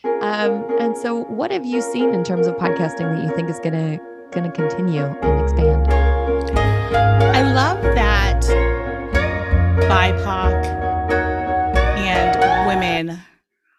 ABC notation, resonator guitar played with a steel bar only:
X:1
M:4/4
L:1/16
Q:"Swing" 1/4=92
K:Db
V:1 name="Resonator guitar played with a steel bar"
z16 | z16 | z4 [Fd]4 [Ae]2 [Af]2 [da]3 z | z4 [Fd]4 [Be]4 [Bf]3 z |
z4 [Gd]4 [Ge]2 [Bg]2 [db]3 z |]